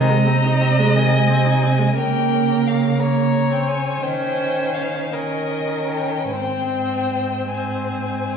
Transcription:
0.00 1.92 C3 medium
0.00 0.10 D#3 medium
0.00 1.95 D#5 medium
0.00 0.97 A#5 medium
0.09 0.28 G#3 medium
0.27 0.46 C4 medium
0.45 0.62 D#4 medium
0.61 0.80 C4 medium
0.79 0.97 G#3 medium
0.95 1.14 D#3 medium
0.95 1.96 G#5 medium
1.13 1.30 G#3 soft
1.28 1.47 C4 soft
1.46 1.64 D#4 soft
1.62 1.80 C4 medium
1.79 1.95 G#3 soft
1.96 3.99 C#3 medium
1.96 2.95 A#3 medium
1.96 3.01 A#4 medium
1.96 2.69 G5 medium
2.67 3.02 F5 medium
2.98 3.50 A#3 soft
2.98 4.04 C#5 medium
2.98 3.55 A#5 medium
3.51 4.02 C4 soft
3.51 3.70 G5 medium
3.68 4.04 G#5 medium
4.02 6.27 D#3 medium
4.02 5.11 C#4 medium
4.02 5.14 C5 medium
4.02 4.76 G5 medium
4.74 5.14 F5 medium
5.13 6.34 C#4 soft
5.13 6.30 A#4 medium
5.13 5.91 D#5 medium
5.92 6.29 G5 medium
6.30 8.37 G#2 soft
6.30 7.50 C4 soft
6.30 8.37 C5 medium
6.30 7.50 G5 medium
7.49 8.37 C4 soft
7.49 8.37 G#5 medium

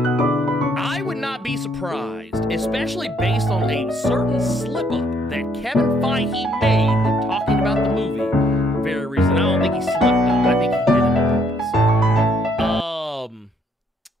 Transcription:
0.00 0.12 B2 medium
0.00 0.18 B3 soft
0.00 0.22 D#4 medium
0.00 0.21 F#4 soft
0.00 0.21 A4 soft
0.00 0.21 D#5 medium
0.00 0.20 B5 medium
0.00 0.22 D#6 medium
0.05 0.19 F#5 medium
0.05 0.19 F#6 medium
0.18 0.55 D3 medium
0.18 0.42 B3 soft
0.18 0.43 E4 soft
0.18 0.43 G#4 soft
0.18 0.46 D5 medium
0.18 0.46 B5 medium
0.18 0.48 D6 medium
0.48 0.61 B4 medium
0.48 0.62 B5 medium
0.61 0.98 C#3 medium
0.61 2.15 C#5 soft
0.61 2.15 A5 medium
0.61 2.18 C#6 medium
1.05 1.28 A3 soft
1.05 1.28 E4 soft
1.05 1.29 A4 soft
1.47 1.84 C#3 medium
1.91 2.14 A3 soft
1.91 2.14 E4 soft
1.91 2.15 A4 medium
2.33 2.69 A1 medium
2.33 2.69 A2 medium
2.33 2.47 A4 medium
2.47 2.61 B4 soft
2.61 2.77 E4 medium
2.61 3.02 A4 medium
2.61 3.04 C#5 medium
2.77 3.01 A3 soft
2.77 3.01 C#4 soft
2.77 3.02 E4 soft
3.05 3.19 E5 medium
3.18 3.55 A1 medium
3.18 3.55 A2 medium
3.18 3.33 F5 medium
3.33 3.47 G#5 medium
3.47 3.54 F#5 medium
3.55 3.62 D#5 medium
3.61 3.85 A3 soft
3.61 3.85 C4 soft
3.61 3.86 F#4 soft
3.61 3.75 F5 medium
3.75 3.89 D5 medium
3.89 4.04 D#5 medium
4.04 4.40 B1 medium
4.04 4.40 B2 medium
4.04 4.31 G#4 medium
4.04 4.31 B4 medium
4.04 4.32 D5 medium
4.31 4.39 C#5 medium
4.39 4.47 D5 medium
4.46 4.70 G#3 soft
4.46 4.70 D4 soft
4.46 4.70 E4 soft
4.46 4.61 C#5 medium
4.61 4.75 A4 medium
4.75 5.32 E4 medium
4.75 5.57 G#4 soft
4.75 5.60 B4 medium
4.90 5.26 E2 medium
4.90 5.26 E3 medium
5.32 5.55 G#3 medium
5.32 5.56 D4 soft
5.32 5.57 E4 medium
5.75 6.11 E1 medium
5.75 6.11 E2 medium
5.75 6.02 G#4 medium
5.75 6.02 B4 medium
5.75 6.03 D5 medium
6.03 6.32 E5 medium
6.17 6.41 G#3 soft
6.17 6.42 D4 soft
6.17 6.42 E4 soft
6.32 6.46 F#5 medium
6.45 6.53 G#5 medium
6.53 6.61 B5 medium
6.61 6.98 A1 medium
6.61 6.97 A2 medium
6.61 6.88 C#5 medium
6.61 6.88 E5 medium
6.61 6.89 A5 loud
6.88 7.03 B5 medium
7.04 7.28 A3 soft
7.04 7.28 C#4 medium
7.04 7.28 E4 medium
7.04 7.18 A5 medium
7.18 7.32 F#5 medium
7.32 7.39 G#5 loud
7.41 7.47 E5 medium
7.47 7.83 C#2 medium
7.47 7.83 C#3 medium
7.47 7.61 F#5 loud
7.61 7.75 D5 medium
7.76 8.16 A4 medium
7.76 8.16 C#5 medium
7.76 8.18 E5 medium
7.91 8.14 A3 medium
7.91 8.14 C#4 soft
7.91 8.14 E4 medium
8.18 8.74 E4 medium
8.18 9.00 A4 medium
8.18 9.03 C#5 medium
8.32 8.68 C#2 medium
8.32 8.69 C#3 medium
8.74 8.98 A3 medium
8.74 8.98 C#4 medium
8.74 8.98 E4 medium
9.17 9.54 F#1 medium
9.17 9.53 F#2 loud
9.17 9.31 A#4 medium
9.31 9.45 B4 medium
9.45 9.52 C#5 medium
9.52 9.60 D5 medium
9.60 9.83 F#3 medium
9.60 9.84 C#4 medium
9.60 9.84 E4 medium
9.60 9.74 E5 medium
9.73 9.87 F#5 medium
9.87 9.95 E5 loud
9.95 10.02 G#5 medium
10.01 10.38 B1 medium
10.01 10.38 B2 loud
10.01 10.29 B4 medium
10.01 10.28 D5 medium
10.01 10.30 F#5 loud
10.29 10.45 G#5 loud
10.44 10.68 F#3 medium
10.44 10.68 B3 medium
10.44 10.68 D4 medium
10.44 10.72 B4 medium
10.44 10.72 D5 medium
10.44 10.73 F#5 loud
10.72 10.87 E5 loud
10.87 11.24 E1 medium
10.87 11.24 E2 loud
10.87 11.02 D5 loud
11.01 11.15 F#5 medium
11.16 11.56 G#4 medium
11.16 11.56 B4 medium
11.16 11.59 E5 medium
11.31 11.54 G#3 soft
11.31 11.55 B3 soft
11.31 11.55 D4 medium
11.59 11.74 G#5 medium
11.73 12.10 A1 medium
11.73 12.10 A2 loud
11.73 11.88 A5 loud
11.88 12.02 C#6 medium
12.02 12.09 B5 medium
12.10 12.17 G#5 medium
12.16 12.40 E3 medium
12.16 12.40 A3 medium
12.16 12.40 C#4 medium
12.16 12.43 C#5 medium
12.16 12.43 E5 medium
12.16 12.45 A5 loud
12.45 12.58 E5 medium
12.58 12.80 A1 medium
12.58 12.80 A2 medium
12.58 12.80 C#5 medium
12.58 12.80 E5 medium
12.58 12.80 G5 medium

